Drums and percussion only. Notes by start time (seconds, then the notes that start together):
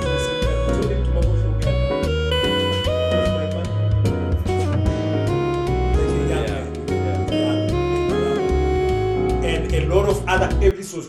0.01 ride
0.42 hi-hat pedal, ride
0.69 ride
0.82 hi-hat pedal, ride
1.22 ride
1.62 hi-hat pedal, ride
2.03 hi-hat pedal, ride
2.44 ride
2.58 snare
2.71 snare
2.84 hi-hat pedal, ride
3.11 ride
3.25 hi-hat pedal, ride
3.51 ride
3.64 ride
3.91 kick
4.05 hi-hat pedal, ride
4.32 kick
4.46 snare
4.59 snare
4.72 floor tom
4.86 kick, crash
5.27 hi-hat pedal, ride
5.54 ride
5.67 hi-hat pedal, ride
5.94 kick, crash
6.47 hi-hat pedal, ride
6.75 ride
6.88 hi-hat pedal, ride
7.15 ride
7.28 ride
7.68 hi-hat pedal, ride
7.96 ride
8.09 hi-hat pedal, ride
8.35 ride
8.49 ride
8.76 kick
8.89 ride
9.29 hi-hat pedal, ride
9.55 ride
9.69 ride
9.97 kick
10.10 hi-hat pedal, ride
10.37 kick, ride
10.50 hi-hat pedal, ride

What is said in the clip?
to the seminar. Until Tumako Hlongyaka was my money in my office and everything, you Mm. know. Like a young yeah, man, you know, yeah. he was young, playing around. And a lot of other episodes